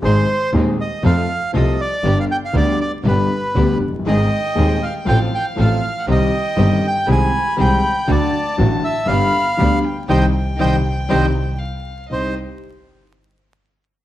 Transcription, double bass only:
\new Staff \with { instrumentName = "Double bass" } { \clef bass \time 4/4 \key c \minor \tempo 4 = 119 aes,,8 r8 ees,8 r8 f,8 r8 c,8 r8 | g,,8 r8 d,8 r8 g,,8 r8 d,8 fis,,8 | aes,,8 r8 ees,8 r8 a,,8 r8 a,,8 r8 | c,8 r8 g,,8 r8 c,8 r8 c,8 r8 |
d,8 r8 a,,8 r8 g,,8 r8 d,8 r8 | c,8 r8 c,8 r8 c,8 r4. | c,8 r2. r8 | }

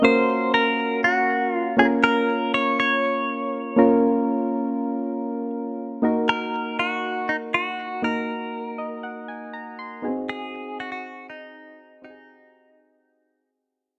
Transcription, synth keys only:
\new Staff \with { instrumentName = "Synth keys" } { \time 4/4 \key ees \dorian \tempo 4 = 120 << { r1 | r1 | r1 | r1 |
r4. ees''8 ges''8 aes''8 bes''8 c'''8 | r1 | r1 | } \\ { <bes des' ges' bes' f''>2.~ <bes des' ges' bes' f''>8 <bes des' f' a' bes'>8~ | <bes des' f' a' bes'>2.~ <bes des' f' a' bes'>8 <bes des' f' bes'>8~ | <bes des' f' bes'>2.~ <bes des' f' bes'>8 r8 | <bes ees' ges' bes'>1 |
<bes ees' ges' bes'>1 | <ces' c' ees' ges' aes'>1 | <c' ees' ges' g' aes'>1 | } >> }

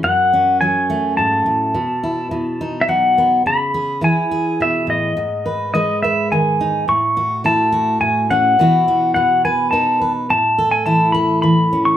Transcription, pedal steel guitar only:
\new Staff \with { instrumentName = "Pedal steel guitar" } { \time 3/4 \key b \mixolydian \tempo 4 = 105 fis''4 gis''4 a''4~ | a''4.~ a''16. e''32 fis''4 | b''4 gis''4 e''8 dis''8~ | dis''4 dis''8 e''8 gis''4 |
cis'''4 a''4 gis''8 fis''8~ | fis''4 fis''8 gis''8 a''8. r16 | a''8. gis''16 a''8 b''8 b''8. cis'''16 | }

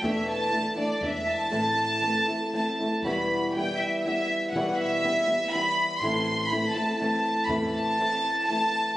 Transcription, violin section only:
\new Staff \with { instrumentName = "Violin section" } { \time 3/4 \key a \minor \tempo 4 = 120 e''8 a''4 d''8 e''8 a''8~ | a''2 a''4 | \key e \minor b''4 g''8 e''8 e''4 | fis''8 e''4. b''4 |
c'''4 b''8 a''8 a''4 | b''8 a''4. a''4 | }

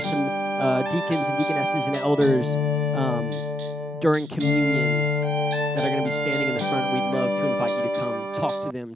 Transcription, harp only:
<<
  \new Staff \with { instrumentName = "Harp" } { \time 4/4 \key d \dorian \tempo 4 = 110 <b d' g'>2 <b d' g'>2 | <a d' f'>1 | <a d' a'>2. <a d' a'>4 | <d' b'>4 <d' b'>2. | }
  \new Staff \with { instrumentName = "Harp" } { \clef bass \time 4/4 \key d \dorian g1 | d1 | d1 | g1 | }
>>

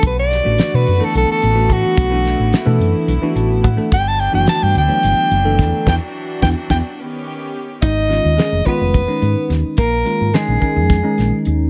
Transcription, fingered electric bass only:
\new Staff \with { instrumentName = "Fingered electric bass" } { \clef bass \time 7/8 \key b \phrygian \tempo 4 = 108 b,,8. a,,16 r16 b,16 fis,16 r16 b,,16 r16 a,,8 a,16 r16 | b,,8. a,,16 r16 b,16 fis,16 r16 b,,16 r16 a,,8 a,16 r16 | g,,8. fis,,16 r16 g,16 d,16 r16 g,,16 r16 fis,,8 e,16 r16 | e,16 r8. e,16 r16 e,16 r4. r16 |
\key gis \dorian gis,,8. dis,16 r16 eis,,16 r16 eis,,8 r16 gis,16 r16 dis,16 r16 | ais,,8 r16 gis,16 r16 ais,,16 r16 eis,8 r16 ais,,16 r16 dis,8 | }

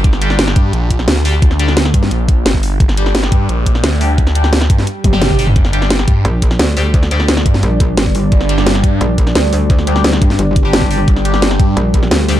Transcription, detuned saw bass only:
\new Staff \with { instrumentName = "Detuned saw bass" } { \clef bass \time 4/4 \key g \minor \tempo 4 = 174 g,,4. g,8 bes,,4 d,4~ | d,4. g,8 bes,,4 g,,4 | g,,4. g,8 bes,,4 d,4~ | d,4. g,8 r8 g,,4. |
g,,4. g,8 r2 | r4. g,8 r2 | g,,4. g,8 r2 | r4. g,8 r2 |
g,,4. g,8 r2 | }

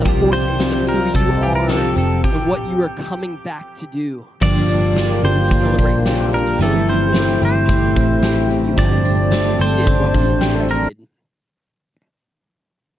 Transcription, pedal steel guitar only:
\new Staff \with { instrumentName = "Pedal steel guitar" } { \time 4/4 \key g \dorian \tempo 4 = 110 r8 c''4 bes'8 a'8 g'16 bes'16 a'8 a'8 | g'2. r4 | d''4. c''2 bes'8 | a'8 c''4 c''2 r8 |
d''4. c''2 bes'8 | }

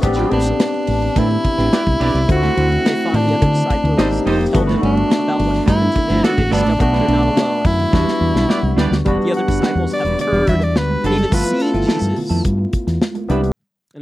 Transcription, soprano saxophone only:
\new Staff \with { instrumentName = "Soprano saxophone" } { \time 4/4 \key e \minor \tempo 4 = 106 r8 d'4. e'2 | fis'4. d'2 r8 | r8 d'4. e'4 fis'8 d'8 | d'4. e'2 r8 |
r8 fis''4 d''8 d''8 e''16 d''16 b'8 a'8 | b'8 a'4 r2 r8 | }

